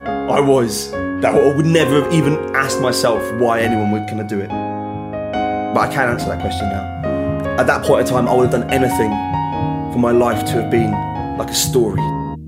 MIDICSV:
0, 0, Header, 1, 2, 480
1, 0, Start_track
1, 0, Key_signature, -5, "major"
1, 0, Tempo, 869565
1, 519, Time_signature, 3, 2, 24, 8
1, 1475, Tempo, 960000
1, 1955, Tempo, 875912
1, 2435, Tempo, 841515
1, 4835, Tempo, 820793
1, 6968, End_track
2, 0, Start_track
2, 0, Title_t, "Grand piano"
2, 0, Program_c, 0, 0
2, 0, Control_c, 0, 64, 127
2, 0, Note_on_c, 0, 37, 65
2, 0, Note_on_c, 0, 56, 53
2, 0, Note_on_c, 0, 61, 52
2, 0, Note_on_c, 0, 68, 53
2, 0, Note_on_c, 0, 73, 86
2, 0, Note_on_c, 0, 77, 95
2, 0, Note_on_c, 0, 78, 94
2, 32, Note_off_c, 0, 77, 0
2, 32, Note_on_c, 0, 77, 96
2, 40, Note_off_c, 0, 61, 0
2, 40, Note_on_c, 0, 61, 50
2, 41, Note_off_c, 0, 56, 0
2, 41, Note_on_c, 0, 56, 50
2, 46, Note_off_c, 0, 68, 0
2, 46, Note_on_c, 0, 68, 57
2, 500, Note_off_c, 0, 56, 0
2, 500, Note_off_c, 0, 61, 0
2, 503, Note_off_c, 0, 68, 0
2, 512, Note_off_c, 0, 73, 0
2, 512, Note_on_c, 0, 73, 96
2, 518, Note_off_c, 0, 77, 0
2, 519, Note_on_c, 0, 42, 60
2, 527, Control_c, 0, 64, 0
2, 532, Note_off_c, 0, 37, 0
2, 533, Note_off_c, 0, 78, 0
2, 635, Control_c, 0, 64, 127
2, 740, Note_off_c, 0, 73, 0
2, 748, Note_on_c, 0, 73, 92
2, 979, Note_off_c, 0, 42, 0
2, 988, Note_off_c, 0, 73, 0
2, 995, Note_on_c, 0, 72, 97
2, 1002, Note_on_c, 0, 61, 53
2, 1004, Note_on_c, 0, 58, 51
2, 1007, Note_on_c, 0, 66, 54
2, 1112, Note_off_c, 0, 72, 0
2, 1115, Note_on_c, 0, 68, 77
2, 1228, Note_on_c, 0, 70, 98
2, 1232, Note_off_c, 0, 68, 0
2, 1459, Note_off_c, 0, 61, 0
2, 1460, Note_off_c, 0, 58, 0
2, 1461, Note_off_c, 0, 66, 0
2, 1475, Note_off_c, 0, 70, 0
2, 1477, Note_on_c, 0, 72, 91
2, 1489, Note_on_c, 0, 58, 52
2, 1489, Note_on_c, 0, 61, 53
2, 1493, Note_on_c, 0, 66, 52
2, 1714, Note_on_c, 0, 73, 94
2, 1715, Note_off_c, 0, 72, 0
2, 1940, Note_on_c, 0, 44, 64
2, 1942, Note_off_c, 0, 58, 0
2, 1942, Note_off_c, 0, 61, 0
2, 1944, Note_off_c, 0, 66, 0
2, 1956, Note_off_c, 0, 73, 0
2, 1962, Note_on_c, 0, 78, 105
2, 1968, Control_c, 0, 64, 0
2, 2063, Control_c, 0, 64, 127
2, 2413, Note_off_c, 0, 44, 0
2, 2430, Note_on_c, 0, 80, 93
2, 2439, Note_off_c, 0, 78, 0
2, 2440, Note_on_c, 0, 56, 51
2, 2443, Note_on_c, 0, 60, 51
2, 2446, Note_on_c, 0, 63, 53
2, 2790, Note_on_c, 0, 75, 83
2, 2791, Note_off_c, 0, 80, 0
2, 2892, Note_off_c, 0, 56, 0
2, 2894, Note_off_c, 0, 60, 0
2, 2895, Note_off_c, 0, 63, 0
2, 2906, Note_on_c, 0, 78, 112
2, 2912, Note_off_c, 0, 75, 0
2, 2914, Note_on_c, 0, 56, 55
2, 2919, Note_on_c, 0, 60, 56
2, 2919, Note_on_c, 0, 63, 59
2, 3378, Note_off_c, 0, 56, 0
2, 3381, Note_off_c, 0, 60, 0
2, 3381, Note_off_c, 0, 63, 0
2, 3393, Note_on_c, 0, 77, 88
2, 3397, Note_off_c, 0, 78, 0
2, 3404, Note_on_c, 0, 41, 68
2, 3412, Control_c, 0, 64, 0
2, 3491, Control_c, 0, 64, 127
2, 3514, Note_on_c, 0, 78, 90
2, 3520, Note_off_c, 0, 77, 0
2, 3629, Note_on_c, 0, 77, 98
2, 3642, Note_off_c, 0, 78, 0
2, 3874, Note_off_c, 0, 41, 0
2, 3876, Note_on_c, 0, 75, 97
2, 3878, Note_off_c, 0, 77, 0
2, 3887, Note_on_c, 0, 56, 54
2, 3889, Note_on_c, 0, 65, 55
2, 3891, Note_on_c, 0, 61, 54
2, 4113, Note_on_c, 0, 73, 99
2, 4116, Note_off_c, 0, 75, 0
2, 4334, Note_off_c, 0, 56, 0
2, 4335, Note_off_c, 0, 65, 0
2, 4336, Note_off_c, 0, 61, 0
2, 4349, Note_on_c, 0, 75, 93
2, 4353, Note_off_c, 0, 73, 0
2, 4357, Note_on_c, 0, 56, 51
2, 4358, Note_on_c, 0, 61, 51
2, 4362, Note_on_c, 0, 65, 55
2, 4580, Note_on_c, 0, 77, 99
2, 4593, Note_off_c, 0, 75, 0
2, 4814, Note_off_c, 0, 56, 0
2, 4815, Note_off_c, 0, 61, 0
2, 4817, Note_off_c, 0, 65, 0
2, 4820, Note_on_c, 0, 78, 110
2, 4828, Note_off_c, 0, 77, 0
2, 4832, Note_on_c, 0, 42, 61
2, 4848, Control_c, 0, 64, 0
2, 4937, Control_c, 0, 64, 127
2, 4950, Note_off_c, 0, 78, 0
2, 4950, Note_on_c, 0, 82, 94
2, 5069, Note_on_c, 0, 80, 100
2, 5074, Note_off_c, 0, 82, 0
2, 5192, Note_off_c, 0, 80, 0
2, 5198, Note_on_c, 0, 82, 93
2, 5298, Note_off_c, 0, 42, 0
2, 5308, Note_on_c, 0, 80, 99
2, 5314, Note_on_c, 0, 61, 51
2, 5315, Note_off_c, 0, 82, 0
2, 5316, Note_on_c, 0, 58, 46
2, 5324, Note_on_c, 0, 63, 50
2, 5667, Note_off_c, 0, 80, 0
2, 5667, Note_on_c, 0, 75, 81
2, 5768, Note_off_c, 0, 61, 0
2, 5769, Note_off_c, 0, 58, 0
2, 5771, Note_on_c, 0, 78, 94
2, 5773, Note_off_c, 0, 63, 0
2, 5778, Note_on_c, 0, 44, 59
2, 5778, Note_on_c, 0, 58, 46
2, 5786, Note_on_c, 0, 60, 45
2, 5788, Note_on_c, 0, 63, 48
2, 5789, Note_off_c, 0, 75, 0
2, 5802, Control_c, 0, 64, 0
2, 5897, Note_on_c, 0, 77, 79
2, 5902, Control_c, 0, 64, 127
2, 5903, Note_off_c, 0, 78, 0
2, 6014, Note_on_c, 0, 78, 86
2, 6025, Note_off_c, 0, 77, 0
2, 6128, Note_on_c, 0, 82, 86
2, 6143, Note_off_c, 0, 78, 0
2, 6242, Note_off_c, 0, 58, 0
2, 6246, Note_off_c, 0, 60, 0
2, 6247, Note_off_c, 0, 63, 0
2, 6251, Note_off_c, 0, 44, 0
2, 6260, Note_off_c, 0, 82, 0
2, 6260, Note_on_c, 0, 80, 92
2, 6271, Note_on_c, 0, 37, 56
2, 6281, Control_c, 0, 64, 0
2, 6362, Control_c, 0, 64, 127
2, 6738, Note_off_c, 0, 37, 0
2, 6744, Note_on_c, 0, 82, 91
2, 6747, Note_off_c, 0, 80, 0
2, 6750, Note_on_c, 0, 56, 44
2, 6756, Note_on_c, 0, 61, 42
2, 6756, Note_on_c, 0, 65, 44
2, 6968, Note_off_c, 0, 56, 0
2, 6968, Note_off_c, 0, 61, 0
2, 6968, Note_off_c, 0, 65, 0
2, 6968, Note_off_c, 0, 82, 0
2, 6968, End_track
0, 0, End_of_file